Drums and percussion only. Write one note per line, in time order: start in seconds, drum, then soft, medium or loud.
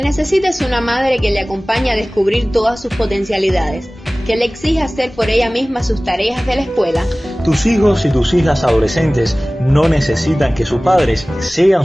0.03 kick loud
0.60 kick loud
0.60 snare medium
0.60 clap loud
1.18 kick loud
1.76 kick loud
1.76 snare medium
1.76 clap loud
2.34 kick loud
2.91 kick loud
2.91 snare medium
2.91 clap loud
3.49 kick loud
4.06 kick loud
4.06 snare medium
4.06 clap loud
4.64 kick loud
5.22 kick loud
5.22 snare medium
5.22 clap loud
5.80 kick loud
6.37 kick loud
6.37 snare medium
6.37 clap loud
6.95 kick loud
6.95 crash medium
7.53 kick loud
7.53 snare medium
7.53 clap loud
8.11 kick loud
8.68 kick loud
8.68 snare medium
8.68 clap loud
9.26 kick loud
9.83 kick loud
9.83 snare medium
9.83 clap loud
10.41 kick loud
10.99 kick loud
10.99 snare medium
10.99 clap loud